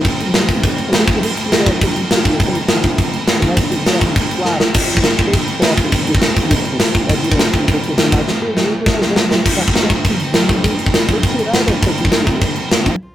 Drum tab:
CC |x-x-x-x-x-x-x-x-|x-x-x-x-x-x-x-x-|x-x-x-x-x-x-x-x-|x-x-x-x-x-x-----|
SD |----o-------o---|----o-------o---|----o-------o---|----o-------o-o-|
BD |o-----o-o-----o-|------o-o-----o-|o-----o-o-----o-|o-----o-o-------|

CC |x-x-x-x-x-x-x-x-|x-x-x-x-x-x-x-x-|x-x-x-x-x-x-x-x-|----------------|
SD |----o-------o---|----o-------o---|----o-------o---|o---o---o-o-o-o-|
BD |o--o--o-o-----o-|o--o--o-o-----o-|o--o--o-o-----o-|--------o-------|

CC |x-x-x-x-x-x-x-x-|x-x-x-x-x-x-x-x-|x-x-x-x-x-x-x-x-|
SD |----o-------o---|----o-------o---|----o-------o---|
BD |o--o--o-o-----o-|o--o--o-o-----o-|o--o--o-o-----o-|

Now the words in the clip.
esse líquido, a gente retira essas impurezas juntos. Se nós fizermos quatro, cinco, seis trocas desse tipo é, durante um determinado período, nós vamos estar conseguindo retirar essas impurezas. Né?